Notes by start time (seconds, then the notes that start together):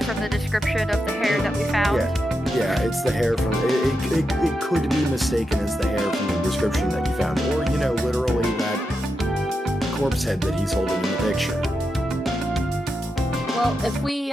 Already playing: B3 E4 F4 A4 G5
0.01 A1, muted clean electric guitar stroke, snare, muted conga
0.16 D4, closed hi-hat
0.32 G1 B3, kick, closed hi-hat, high conga, low conga
0.47 closed hi-hat
0.62 G1 D4 E5, kick, closed hi-hat, muted conga, low conga
0.78 closed hi-hat
0.92 B3 E4 F4 A4, muted clean electric guitar stroke, kick, closed hi-hat, muted conga
1.07 B3 D4 A4 D5, closed hi-hat, high conga
1.23 B3 A4 D5, snare
1.39 A1 B3, closed hi-hat
1.54 D#1, muted clean electric guitar stroke, open hi-hat, muted conga
1.69 E1 D4, closed hi-hat
1.84 F1 C4 E4 F4 G4 A4 E5, kick, closed hi-hat
2.00 closed hi-hat
2.15 muted clean electric guitar stroke, kick, closed hi-hat, muted conga
2.31 E1 C4, closed hi-hat, high conga
2.46 G1 F5, muted clean electric guitar stroke, snare, muted conga
2.61 D4, closed hi-hat
2.76 F1 C4, kick, closed hi-hat, muted conga, high conga, low conga
2.92 closed hi-hat
3.06 G1 D4, closed hi-hat, muted conga, low conga
3.23 closed hi-hat
3.37 E1 E3 C4 G4 A4, muted clean electric guitar stroke, kick, closed hi-hat, muted conga
3.52 A3 D4 G4 C5, snare, closed hi-hat, high conga
3.68 A3 G4 C5, snare, muted conga
3.83 G1 C4, snare, closed hi-hat
3.98 C2, muted clean electric guitar stroke, open hi-hat, muted conga
4.13 C#2 D4, closed hi-hat
4.29 D2 C4 D4 E4 F4 A4 G5, kick, closed hi-hat, muted conga
4.46 closed hi-hat
4.60 muted clean electric guitar stroke, closed hi-hat
4.75 D2 C4, closed hi-hat, high conga
4.90 E2, muted clean electric guitar stroke, snare, muted conga
5.05 D4, closed hi-hat
5.21 D2 C4, kick, closed hi-hat, muted conga, high conga, low conga
5.37 closed hi-hat
5.51 D2 D4 E5, kick, closed hi-hat, muted conga, low conga
5.67 closed hi-hat
5.82 C4 E4 F4 C5, muted clean electric guitar stroke, kick, closed hi-hat, muted conga
5.97 A3 D4 F4 C5, snare, closed hi-hat, high conga
6.13 A3 F4 C5 D5, snare, muted conga
6.29 E2 C4, snare, closed hi-hat
6.44 C2, muted clean electric guitar stroke, open hi-hat, muted conga
6.59 C#2 D4, closed hi-hat
6.74 D2 C4 D4 E4 F#4 B4 F#5, kick, closed hi-hat, muted conga
6.91 closed hi-hat
7.04 muted clean electric guitar stroke, kick, closed hi-hat, muted conga
7.20 C2 C4, closed hi-hat, high conga
7.35 D2 E5, muted clean electric guitar stroke, snare, muted conga
7.51 D4, closed hi-hat
7.66 C2 C4, kick, open hi-hat, high conga, low conga
7.83 closed hi-hat
7.96 D2 D4, closed hi-hat, muted conga, low conga
8.13 closed hi-hat
8.28 A1 C4 E4 F#4 A4, muted clean electric guitar stroke, kick, closed hi-hat
8.43 A3 D4 F#4 C5, snare, closed hi-hat, high conga
8.59 A3 F#4 C5, snare, muted conga
8.74 C4, closed hi-hat
8.89 C2, muted clean electric guitar stroke, open hi-hat, muted conga
9.04 D4, closed hi-hat
9.19 G1 A3 E4 F4 A4 G5, kick, closed hi-hat, muted conga
9.26 B3
9.36 closed hi-hat
9.49 muted clean electric guitar stroke, closed hi-hat, muted conga
9.65 G1 B3, closed hi-hat, high conga
9.81 A1, muted clean electric guitar stroke, snare
9.96 D4, closed hi-hat
10.11 G1 B3, kick, closed hi-hat, high conga, low conga
10.27 closed hi-hat
10.42 G1 D4 E5, kick, closed hi-hat, low conga
10.58 closed hi-hat
10.71 B3 E4 F4 A4, muted clean electric guitar stroke, kick, closed hi-hat, muted conga
10.87 F3 D4 E4 B4, snare, closed hi-hat, high conga
11.03 F3 E4 B4 D5, snare, muted conga
11.18 A1 B3, snare, closed hi-hat
11.34 D#1, muted clean electric guitar stroke, open hi-hat, muted conga
11.49 E1 D4, closed hi-hat
11.63 F1 C4 E4 F4 G4 G#4 E5, kick, closed hi-hat
11.71 A4
11.80 closed hi-hat
11.95 F1, muted clean electric guitar stroke, kick, closed hi-hat, muted conga
12.10 C4, closed hi-hat, high conga
12.26 A1 F5, muted clean electric guitar stroke, snare, muted conga
12.41 D4, closed hi-hat
12.56 G1 C4, kick, closed hi-hat, muted conga, high conga, low conga
12.72 closed hi-hat
12.87 A1 D4, closed hi-hat, muted conga, low conga
13.02 closed hi-hat
13.16 E1 E3 C4 G4 C5, muted clean electric guitar stroke, kick, closed hi-hat, muted conga
13.33 A3 D4 G4 C5, snare, closed hi-hat, high conga
13.48 A3 G4 C5, snare
13.64 G1 C4, snare, closed hi-hat
13.79 C2, muted clean electric guitar stroke, open hi-hat, muted conga
13.94 C#2 D4, closed hi-hat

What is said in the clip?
from the description of the hair that we found. Yeah, Yeah, it's the hair from it. It it could be mistaken as the hair from the description that you found, or you know, literally that corpse head that he's holding in the picture. Well, if we